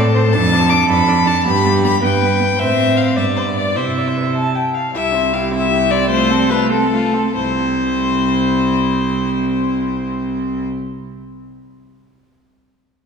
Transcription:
Already playing: cello A2, violin A4
0.14 viola C4, violin C5
0.33 cello F2, viola D4, violin A4 A5
0.53 viola D4
0.69 viola D4, violin D6
0.89 cello F2, viola D4, violin B5
1.08 viola D4
1.26 viola D4, violin A5
1.45 cello G2, viola B3, violin G4 B5
1.64 viola B3
1.83 viola B3, violin B5
2.02 cello G2, viola B3, violin B4 G5
2.21 viola B3
2.39 viola B3
2.58 cello A2, viola C4, violin C5 E5
2.97 violin F5
3.17 cello G2, viola B3, violin D5 E5
3.37 violin C5
3.55 violin D5
3.75 cello C3, viola E4, violin C5 E5
3.98 violin D5
4.07 violin C5
4.16 violin B4
4.25 violin C5
4.35 violin A5
4.55 violin G5
4.74 violin F5
4.94 cello C2, viola E4, violin G4 E5
5.14 viola C4, violin E4
5.33 viola E4, violin G4 F5
5.52 viola C4, violin E4 E5
5.70 viola E4, violin G4
5.90 viola C4, violin E4 D5
6.10 viola A3, violin F4 C5
6.30 viola C4, violin A4
6.49 viola A3, violin F4 B4
6.70 viola C4, violin A4
6.92 viola A3, violin F4
7.13 viola C4, violin A4
7.35 cello C2, viola C4, violin E4 C5

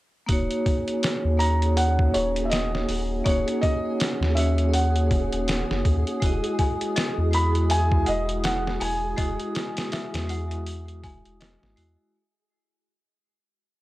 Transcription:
0.26 sub bass D#1, vibraphone A#3 D#4 F#4, ambient pad C#4 C#5 F#5, synth texture G#4, kick, open hi-hat
0.32 vibraphone C#5
0.51 closed hi-hat
0.66 kick, open hi-hat
0.88 closed hi-hat
1.03 snare, open hi-hat
1.25 sub bass D#2
1.37 vibraphone A#3 D#4, felt piano A#5, open hi-hat
1.41 vibraphone F#4 C#5
1.62 closed hi-hat
1.77 felt piano F#5, open hi-hat
1.99 kick
2.14 sub bass D#1, felt piano C#5, open hi-hat
2.36 closed hi-hat
2.45 felt piano E5
2.50 felt piano D#5, snare, open hi-hat
2.75 snare
2.89 sub bass D#1, open hi-hat
3.24 sub bass D#1, vibraphone A#3 D#4 F#4, felt piano C#5, ambient pad D#6, kick, open hi-hat
3.30 vibraphone C#5
3.48 closed hi-hat
3.61 felt piano D#5, kick, open hi-hat
4.00 snare, open hi-hat
4.21 sub bass D#2, snare
4.34 vibraphone A#3 C#4 F#4, felt piano E5, open hi-hat
4.40 vibraphone C#5
4.58 closed hi-hat
4.74 felt piano F#5, open hi-hat
4.96 closed hi-hat
5.11 sub bass D#1, kick, open hi-hat
5.33 sub bass D#1, closed hi-hat
5.48 snare, open hi-hat
5.71 sub bass F#1, snare
5.85 sub bass D#2, kick, open hi-hat
6.07 closed hi-hat
6.20 sub bass E1, vibraphone G#3 E4 F#4, ambient pad E4 G#4, kick, open hi-hat
6.26 vibraphone D#5
6.44 closed hi-hat
6.59 celesta G#5, kick, open hi-hat
6.81 closed hi-hat
6.96 celesta D#5, snare, open hi-hat
7.18 sub bass E2
7.31 vibraphone G#3 E4 F#4, felt piano B5, open hi-hat
7.36 vibraphone D#6
7.55 closed hi-hat
7.70 celesta E5, felt piano G#5, open hi-hat
7.92 kick
8.06 sub bass E1, felt piano D#5, celesta F#5, open hi-hat
8.29 closed hi-hat
8.44 felt piano F#5, snare, open hi-hat
8.67 snare
8.80 sub bass E1, celesta G#5, felt piano G#5, open hi-hat
9.17 sub bass E1, vibraphone G#3 E4 F#4, celesta D#5, kick, open hi-hat
9.22 vibraphone D#6
9.40 closed hi-hat
9.55 snare, open hi-hat
9.77 snare, open hi-hat
9.92 celesta E5, snare, open hi-hat
10.14 sub bass E2, snare, open hi-hat
10.27 vibraphone G#3 E4 F#4, celesta F#5, open hi-hat
10.33 vibraphone D#6
10.51 closed hi-hat
10.66 open hi-hat
10.88 closed hi-hat
11.03 sub bass E1, celesta G#5, kick, open hi-hat
11.25 sub bass E1, closed hi-hat
11.40 celesta D#5, snare, open hi-hat
11.63 sub bass G#1, snare
11.76 sub bass E2, vibraphone G#3 E4 F#4, open hi-hat

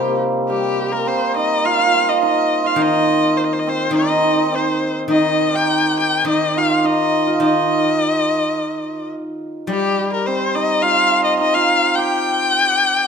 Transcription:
Already playing: guzheng C3, hammered dulcimer G3 C4 D#4 F4, erhu G4
0.08 hammered dulcimer A#3
0.49 hammered dulcimer G3, erhu G4
0.92 hammered dulcimer A#3, erhu A#4
1.06 hammered dulcimer C4, erhu C5
1.36 hammered dulcimer D#4, erhu D#5
1.65 hammered dulcimer F4, erhu F5
1.71 hammered dulcimer F4
1.79 hammered dulcimer F4
1.86 hammered dulcimer F4
1.94 hammered dulcimer F4
2.02 hammered dulcimer F4
2.09 hammered dulcimer F4, erhu D#5
2.23 hammered dulcimer D#4, erhu D#5
2.64 hammered dulcimer F4, erhu F5
2.76 guzheng D#3, hammered dulcimer D#4
2.82 erhu D#5
3.37 erhu C5
3.44 erhu D#5
3.53 erhu C5
3.60 erhu D#5
3.67 hammered dulcimer C4, erhu C5
3.91 guzheng D#3, hammered dulcimer D#4
3.95 erhu D#5
4.01 hammered dulcimer D#4
4.10 hammered dulcimer D#4
4.16 hammered dulcimer D#4
4.24 hammered dulcimer D#4
4.33 hammered dulcimer D#4
4.38 hammered dulcimer D#4
4.52 hammered dulcimer C4, erhu C5
5.08 guzheng D#3, hammered dulcimer D#4, erhu D#5
5.48 hammered dulcimer A#4
5.54 hammered dulcimer G4, erhu G5
5.98 hammered dulcimer G4, erhu G5
6.25 guzheng D#3, hammered dulcimer D#4, erhu D#5
6.57 hammered dulcimer F4, erhu F5
6.77 erhu F5
6.84 hammered dulcimer D#4, erhu D#5
7.27 hammered dulcimer F4
7.40 guzheng D#3, hammered dulcimer D#4, erhu D#5
9.67 guzheng G3, hammered dulcimer G3, erhu G4
10.13 erhu A#4
10.27 hammered dulcimer C4, erhu C5
10.55 hammered dulcimer D#4, erhu D#5
10.82 hammered dulcimer F4, erhu F5
11.24 erhu D#5
11.39 hammered dulcimer D#4, erhu D#5
11.55 hammered dulcimer F4, erhu F5
11.95 hammered dulcimer G4, erhu G5

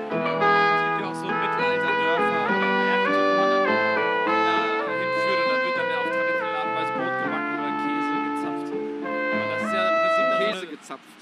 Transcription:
Already playing: nylon-string guitar D3 A3 C4 F4 A4
0.10 upright bass E1, tonewheel organ E3 E4 G#4 B4, nylon-string guitar E3 B4
0.26 clean electric guitar D5
0.41 nylon-string guitar G#4, trumpet G#4
0.56 clean electric guitar B4
0.70 upright bass E2, nylon-string guitar E4
0.99 upright bass E1, nylon-string guitar G#4
1.29 nylon-string guitar B3, clean electric guitar G#4, trumpet A4
1.58 upright bass G#1, nylon-string guitar B4, trumpet B4, clean electric guitar B4
1.88 nylon-string guitar G#4, clean electric guitar B4
2.17 upright bass F1, trumpet G#4, clean electric guitar G#4, nylon-string guitar B4
2.47 upright bass G1, nylon-string guitar G3 B4, tonewheel organ B3 D4 G4, trumpet B4
2.62 clean electric guitar D5
2.78 nylon-string guitar G4
2.93 clean electric guitar B4
3.06 upright bass G2, nylon-string guitar D4, trumpet D5
3.37 upright bass G1, nylon-string guitar G4
3.65 upright bass A1, nylon-string guitar A2, tonewheel organ A3 C4 E4, clean electric guitar A4, trumpet C5
3.96 upright bass B1, nylon-string guitar A4, trumpet B4, clean electric guitar D5
4.26 upright bass A1, nylon-string guitar E4, trumpet A4, clean electric guitar C5
4.56 upright bass G1, nylon-string guitar A4, clean electric guitar A4
4.80 trumpet D5
4.86 upright bass C2, trumpet C5
5.16 nylon-string guitar E4
5.45 upright bass G1, nylon-string guitar C4
5.75 upright bass B1, trumpet B4, nylon-string guitar C5
6.05 nylon-string guitar E4
6.11 trumpet C5
6.34 nylon-string guitar C5
6.41 trumpet A4
6.65 upright bass C2, nylon-string guitar E4
6.94 upright bass C2, nylon-string guitar C4
6.99 trumpet G4
7.24 upright bass D2, nylon-string guitar D3, trumpet F4
7.54 nylon-string guitar F4, trumpet A4
7.69 upright bass D2
7.84 upright bass E2, nylon-string guitar D4
8.14 upright bass D2, nylon-string guitar A4
8.43 upright bass D3, nylon-string guitar F4
8.72 upright bass D2, nylon-string guitar A4
9.02 upright bass D2, nylon-string guitar F4, trumpet C5
9.31 upright bass A1, nylon-string guitar A2
9.60 nylon-string guitar A2
9.65 trumpet E5
9.90 nylon-string guitar E4
10.20 upright bass E2, nylon-string guitar C4
10.50 nylon-string guitar A4

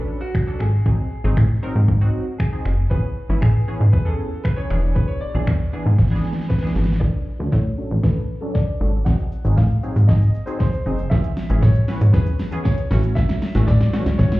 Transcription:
Already playing: analog polysynth F#3 C#4 D4 B4, grand piano A4
0.21 grand piano F#4
0.35 finger snap, kick
0.47 analog polysynth F#3 C#4 D4 A4
0.59 analog synth bass G#1, grand piano G#4, finger snap
0.86 analog synth bass A1, analog polysynth F#3 C4 D#4 G#4, kick
1.24 analog synth bass G#1, analog polysynth F#3 C4 D#4 G#4
1.37 analog synth bass A2, finger snap, kick
1.63 analog polysynth F#3 C4 D#4 A#4
1.75 analog synth bass G#2
1.88 analog synth bass G#2, kick
2.01 analog polysynth F#3 C4 D#4 F#4
2.38 grand piano G#4, finger snap, kick
2.52 analog polysynth F#3 C4 D#4 G#4
2.65 analog synth bass F#1, finger snap
2.90 analog synth bass A1, analog polysynth E3 B3 C#4 G#4, grand piano B4, kick
3.29 analog synth bass G#1, analog polysynth E3 B3 C#4 E4
3.41 analog synth bass A2, grand piano G#4, finger snap, kick
3.68 analog polysynth E3 B3 C#4 G#4
3.81 analog synth bass G#2
3.92 analog synth bass E2, grand piano B4, kick
4.05 analog polysynth E3 B3 C#4 G#4, grand piano A4
4.44 grand piano B4, finger snap, kick
4.56 analog polysynth E3 B3 C#4 G#4, grand piano C#5
4.70 analog synth bass E1, analog polysynth E3 B3 D4 G#4, finger snap
4.95 grand piano B4, kick
5.08 grand piano C#5
5.21 grand piano D5
5.34 analog synth bass B1, analog polysynth E3 B3 D4 G#4
5.47 analog synth bass E2, finger snap, kick
5.73 analog polysynth E3 B3 D4 G#4
5.86 analog synth bass G#2
5.98 analog synth bass G#1, kick, snare
6.07 analog polysynth E3, snare
6.11 analog polysynth B3 D4 G#4
6.16 snare
6.24 snare
6.33 snare
6.41 snare
6.49 grand piano B4, kick, snare
6.58 analog polysynth E3, snare
6.62 analog polysynth B3 D4 G#4
6.67 snare
6.75 analog synth bass G#1, snare
6.84 snare
6.92 snare
7.00 analog synth bass A1, analog polysynth F#3 C#4 D4 A4, grand piano D5, kick, snare
7.39 analog synth bass D2, analog polysynth F#3 C#4 D4 A4
7.51 analog synth bass A2, grand piano C#5, kick, snare
7.78 analog polysynth F#3 C#4 D4 A4
7.91 analog synth bass A1
8.02 analog synth bass A1, analog polysynth F#3 C#4 D4 A4, grand piano B4, kick, snare
8.41 analog polysynth F#3 C#4 D4 A4, grand piano A4
8.53 grand piano D5, kick, snare
8.80 analog synth bass G#1, analog polysynth F#3 C#4 D4 A4
9.05 analog synth bass A1, analog polysynth F#3 C4 D#4 G#4, grand piano F#5, kick, snare, shaker
9.19 shaker
9.32 shaker
9.44 analog synth bass G#1, analog polysynth F#3 C4 D#4 G#4, shaker
9.56 analog synth bass A2, grand piano F5, kick, snare, shaker
9.70 shaker
9.83 analog polysynth F#3 C4 D#4 G#4, shaker
9.96 analog synth bass G#2, shaker
10.07 analog synth bass G#2, analog polysynth F#3 C4 D#4 G#4, grand piano D#5, kick, snare, shaker
10.22 shaker
10.34 shaker
10.46 analog polysynth F#3 C4 D#4 G#4, grand piano C5, shaker
10.59 grand piano C5, kick, snare, shaker
10.73 shaker
10.86 analog synth bass F#1, analog polysynth F#3 C4 D#4 G#4, shaker
10.99 shaker
11.10 analog synth bass A1, analog polysynth E3 B3 C#4 G#4, grand piano E5, kick, snare, shaker
11.24 closed hi-hat, shaker
11.37 snare, open hi-hat, tambourine, shaker
11.50 analog synth bass G#1, analog polysynth E3 B3 C#4 G#4, closed hi-hat, shaker
11.61 analog synth bass A2, grand piano C#5, kick, snare, tambourine, shaker
11.75 closed hi-hat, shaker
11.88 analog polysynth E3 B3 C#4 B4, snare, open hi-hat, shaker
12.01 analog synth bass G#2, closed hi-hat, shaker
12.13 analog synth bass E2, analog polysynth E3 B3 C#4 G#4, grand piano B4, kick, snare, tambourine, shaker
12.27 closed hi-hat, shaker
12.39 snare, open hi-hat, tambourine, shaker
12.51 analog polysynth E3 B3 C#4 G#4, grand piano G#4, closed hi-hat, shaker
12.64 grand piano C#5, kick, snare, tambourine, shaker
12.78 closed hi-hat, shaker
12.91 analog synth bass A1, analog polysynth E3 A3 C#4 F#4, snare, open hi-hat, tambourine, shaker
13.04 closed hi-hat, shaker
13.15 grand piano E5, kick, snare, tambourine, shaker
13.29 snare, closed hi-hat, shaker
13.42 snare, open hi-hat, tambourine, shaker
13.55 analog synth bass A1, analog polysynth E3 A3 C#4 F#4, snare, closed hi-hat, shaker
13.67 analog synth bass A2, grand piano D5, kick, snare, tambourine, shaker
13.81 snare, closed hi-hat, shaker
13.93 analog polysynth E3 A3 C#4 F#4, snare, open hi-hat, tambourine, shaker
14.06 analog synth bass C#2, snare, closed hi-hat, shaker
14.18 analog synth bass A1, analog polysynth E3 A3 C#4 F#4, grand piano C#5, kick, snare, tambourine, shaker
14.32 snare, closed hi-hat, shaker

